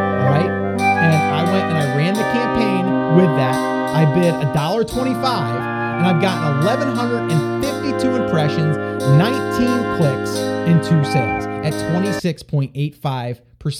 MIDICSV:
0, 0, Header, 1, 7, 480
1, 0, Start_track
1, 0, Tempo, 684932
1, 1512, Time_signature, 4, 2, 24, 8
1, 4402, Tempo, 678733
1, 8583, End_track
2, 0, Start_track
2, 0, Title_t, "Flute"
2, 0, Program_c, 0, 73
2, 0, Note_on_c, 0, 74, 92
2, 85, Note_on_c, 0, 75, 107
2, 96, Note_off_c, 0, 74, 0
2, 193, Note_on_c, 0, 72, 93
2, 203, Note_off_c, 0, 75, 0
2, 311, Note_off_c, 0, 72, 0
2, 315, Note_on_c, 0, 74, 88
2, 430, Note_off_c, 0, 74, 0
2, 434, Note_on_c, 0, 77, 85
2, 540, Note_off_c, 0, 77, 0
2, 545, Note_on_c, 0, 79, 120
2, 665, Note_off_c, 0, 79, 0
2, 669, Note_on_c, 0, 80, 100
2, 779, Note_off_c, 0, 80, 0
2, 783, Note_on_c, 0, 79, 96
2, 913, Note_on_c, 0, 77, 93
2, 924, Note_off_c, 0, 79, 0
2, 1020, Note_off_c, 0, 77, 0
2, 1024, Note_on_c, 0, 75, 97
2, 1259, Note_on_c, 0, 74, 81
2, 1269, Note_off_c, 0, 75, 0
2, 1502, Note_off_c, 0, 74, 0
2, 1506, Note_on_c, 0, 74, 96
2, 1818, Note_off_c, 0, 74, 0
2, 1999, Note_on_c, 0, 72, 74
2, 2934, Note_off_c, 0, 72, 0
2, 3448, Note_on_c, 0, 77, 73
2, 3923, Note_on_c, 0, 80, 78
2, 3933, Note_off_c, 0, 77, 0
2, 4159, Note_on_c, 0, 79, 66
2, 4170, Note_off_c, 0, 80, 0
2, 4398, Note_on_c, 0, 77, 79
2, 4409, Note_off_c, 0, 79, 0
2, 4633, Note_off_c, 0, 77, 0
2, 4637, Note_on_c, 0, 75, 71
2, 4872, Note_off_c, 0, 75, 0
2, 4877, Note_on_c, 0, 77, 65
2, 5350, Note_off_c, 0, 77, 0
2, 5364, Note_on_c, 0, 72, 70
2, 5833, Note_off_c, 0, 72, 0
2, 5837, Note_on_c, 0, 74, 76
2, 6311, Note_off_c, 0, 74, 0
2, 6320, Note_on_c, 0, 72, 83
2, 7059, Note_off_c, 0, 72, 0
2, 7283, Note_on_c, 0, 75, 74
2, 7760, Note_on_c, 0, 79, 88
2, 7770, Note_off_c, 0, 75, 0
2, 8013, Note_on_c, 0, 77, 73
2, 8024, Note_off_c, 0, 79, 0
2, 8245, Note_on_c, 0, 75, 74
2, 8256, Note_off_c, 0, 77, 0
2, 8467, Note_off_c, 0, 75, 0
2, 8472, Note_on_c, 0, 74, 79
2, 8583, Note_off_c, 0, 74, 0
2, 8583, End_track
3, 0, Start_track
3, 0, Title_t, "Cor anglais"
3, 0, Program_c, 1, 69
3, 0, Note_on_c, 1, 67, 74
3, 345, Note_off_c, 1, 67, 0
3, 553, Note_on_c, 1, 67, 78
3, 1483, Note_off_c, 1, 67, 0
3, 1507, Note_on_c, 1, 67, 69
3, 1984, Note_off_c, 1, 67, 0
3, 1988, Note_on_c, 1, 67, 67
3, 3188, Note_off_c, 1, 67, 0
3, 3438, Note_on_c, 1, 65, 49
3, 4370, Note_off_c, 1, 65, 0
3, 4393, Note_on_c, 1, 65, 55
3, 4868, Note_off_c, 1, 65, 0
3, 4877, Note_on_c, 1, 65, 58
3, 5350, Note_off_c, 1, 65, 0
3, 5365, Note_on_c, 1, 65, 51
3, 6306, Note_off_c, 1, 65, 0
3, 6323, Note_on_c, 1, 65, 61
3, 7263, Note_off_c, 1, 65, 0
3, 7282, Note_on_c, 1, 63, 53
3, 8029, Note_off_c, 1, 63, 0
3, 8233, Note_on_c, 1, 63, 59
3, 8583, Note_off_c, 1, 63, 0
3, 8583, End_track
4, 0, Start_track
4, 0, Title_t, "Harp"
4, 0, Program_c, 2, 46
4, 0, Note_on_c, 2, 43, 69
4, 0, Note_on_c, 2, 50, 62
4, 0, Note_on_c, 2, 60, 61
4, 0, Note_on_c, 2, 67, 61
4, 519, Note_on_c, 2, 59, 59
4, 528, Note_off_c, 2, 67, 0
4, 536, Note_on_c, 2, 67, 58
4, 555, Note_off_c, 2, 60, 0
4, 1309, Note_off_c, 2, 43, 0
4, 1487, Note_on_c, 2, 60, 56
4, 1493, Note_off_c, 2, 67, 0
4, 1493, Note_on_c, 2, 63, 55
4, 1501, Note_on_c, 2, 67, 50
4, 1512, Note_on_c, 2, 48, 62
4, 1514, Note_off_c, 2, 59, 0
4, 1520, Note_off_c, 2, 50, 0
4, 1957, Note_off_c, 2, 60, 0
4, 1965, Note_on_c, 2, 60, 47
4, 1969, Note_off_c, 2, 63, 0
4, 1977, Note_off_c, 2, 67, 0
4, 1977, Note_on_c, 2, 63, 48
4, 1985, Note_on_c, 2, 67, 46
4, 3423, Note_on_c, 2, 50, 40
4, 3432, Note_on_c, 2, 65, 42
4, 3443, Note_on_c, 2, 70, 45
4, 3447, Note_off_c, 2, 60, 0
4, 3450, Note_on_c, 2, 46, 49
4, 3452, Note_off_c, 2, 63, 0
4, 3457, Note_off_c, 2, 67, 0
4, 3462, Note_off_c, 2, 48, 0
4, 4859, Note_on_c, 2, 62, 39
4, 4860, Note_off_c, 2, 65, 0
4, 4867, Note_off_c, 2, 70, 0
4, 4868, Note_on_c, 2, 65, 41
4, 4875, Note_on_c, 2, 70, 38
4, 5329, Note_off_c, 2, 65, 0
4, 5331, Note_on_c, 2, 60, 42
4, 5337, Note_on_c, 2, 65, 43
4, 5348, Note_on_c, 2, 72, 45
4, 5358, Note_on_c, 2, 44, 46
4, 5370, Note_off_c, 2, 62, 0
4, 5371, Note_off_c, 2, 50, 0
4, 5379, Note_off_c, 2, 70, 0
4, 5385, Note_off_c, 2, 46, 0
4, 6295, Note_off_c, 2, 60, 0
4, 6300, Note_off_c, 2, 65, 0
4, 6303, Note_on_c, 2, 60, 46
4, 6308, Note_on_c, 2, 65, 42
4, 6310, Note_off_c, 2, 72, 0
4, 6319, Note_on_c, 2, 72, 43
4, 7245, Note_off_c, 2, 60, 0
4, 7253, Note_on_c, 2, 60, 47
4, 7261, Note_off_c, 2, 72, 0
4, 7263, Note_on_c, 2, 63, 47
4, 7270, Note_on_c, 2, 72, 46
4, 7294, Note_off_c, 2, 65, 0
4, 8116, Note_off_c, 2, 44, 0
4, 8583, Note_off_c, 2, 60, 0
4, 8583, Note_off_c, 2, 63, 0
4, 8583, Note_off_c, 2, 72, 0
4, 8583, End_track
5, 0, Start_track
5, 0, Title_t, "Viola"
5, 0, Program_c, 3, 41
5, 0, Note_on_c, 3, 60, 80
5, 535, Note_off_c, 3, 60, 0
5, 558, Note_on_c, 3, 59, 72
5, 1495, Note_off_c, 3, 59, 0
5, 1513, Note_on_c, 3, 63, 70
5, 1987, Note_off_c, 3, 63, 0
5, 1991, Note_on_c, 3, 63, 68
5, 3273, Note_off_c, 3, 63, 0
5, 3444, Note_on_c, 3, 62, 59
5, 4373, Note_off_c, 3, 62, 0
5, 4394, Note_on_c, 3, 62, 53
5, 4868, Note_off_c, 3, 62, 0
5, 4881, Note_on_c, 3, 62, 53
5, 5365, Note_on_c, 3, 60, 56
5, 5375, Note_off_c, 3, 62, 0
5, 6325, Note_off_c, 3, 60, 0
5, 6333, Note_on_c, 3, 60, 54
5, 7268, Note_off_c, 3, 60, 0
5, 7298, Note_on_c, 3, 60, 62
5, 8229, Note_off_c, 3, 60, 0
5, 8253, Note_on_c, 3, 60, 57
5, 8583, Note_off_c, 3, 60, 0
5, 8583, End_track
6, 0, Start_track
6, 0, Title_t, "Trombone"
6, 0, Program_c, 4, 57
6, 0, Note_on_c, 4, 43, 86
6, 1282, Note_off_c, 4, 43, 0
6, 1513, Note_on_c, 4, 48, 75
6, 3189, Note_off_c, 4, 48, 0
6, 3440, Note_on_c, 4, 46, 56
6, 5332, Note_off_c, 4, 46, 0
6, 5358, Note_on_c, 4, 44, 60
6, 8583, Note_off_c, 4, 44, 0
6, 8583, End_track
7, 0, Start_track
7, 0, Title_t, "Drums"
7, 550, Note_on_c, 9, 54, 53
7, 620, Note_off_c, 9, 54, 0
7, 784, Note_on_c, 9, 54, 55
7, 854, Note_off_c, 9, 54, 0
7, 1024, Note_on_c, 9, 54, 49
7, 1094, Note_off_c, 9, 54, 0
7, 1266, Note_on_c, 9, 54, 49
7, 1336, Note_off_c, 9, 54, 0
7, 1505, Note_on_c, 9, 54, 77
7, 1575, Note_off_c, 9, 54, 0
7, 2473, Note_on_c, 9, 54, 53
7, 2543, Note_off_c, 9, 54, 0
7, 2714, Note_on_c, 9, 54, 52
7, 2785, Note_off_c, 9, 54, 0
7, 2962, Note_on_c, 9, 54, 45
7, 3032, Note_off_c, 9, 54, 0
7, 3202, Note_on_c, 9, 54, 46
7, 3272, Note_off_c, 9, 54, 0
7, 3436, Note_on_c, 9, 54, 74
7, 3506, Note_off_c, 9, 54, 0
7, 4399, Note_on_c, 9, 54, 46
7, 4470, Note_off_c, 9, 54, 0
7, 4638, Note_on_c, 9, 54, 48
7, 4709, Note_off_c, 9, 54, 0
7, 4876, Note_on_c, 9, 54, 42
7, 4947, Note_off_c, 9, 54, 0
7, 5119, Note_on_c, 9, 54, 44
7, 5190, Note_off_c, 9, 54, 0
7, 5355, Note_on_c, 9, 54, 70
7, 5426, Note_off_c, 9, 54, 0
7, 6324, Note_on_c, 9, 54, 46
7, 6395, Note_off_c, 9, 54, 0
7, 6563, Note_on_c, 9, 54, 45
7, 6633, Note_off_c, 9, 54, 0
7, 6801, Note_on_c, 9, 54, 48
7, 6871, Note_off_c, 9, 54, 0
7, 7042, Note_on_c, 9, 54, 40
7, 7113, Note_off_c, 9, 54, 0
7, 7283, Note_on_c, 9, 54, 79
7, 7353, Note_off_c, 9, 54, 0
7, 8243, Note_on_c, 9, 54, 49
7, 8314, Note_off_c, 9, 54, 0
7, 8483, Note_on_c, 9, 54, 47
7, 8554, Note_off_c, 9, 54, 0
7, 8583, End_track
0, 0, End_of_file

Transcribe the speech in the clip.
all right? And I went and I ran the campaign with that. I bid $1.25 and I've gotten 1,152 impressions, 19 clicks, and two sales at 26.85%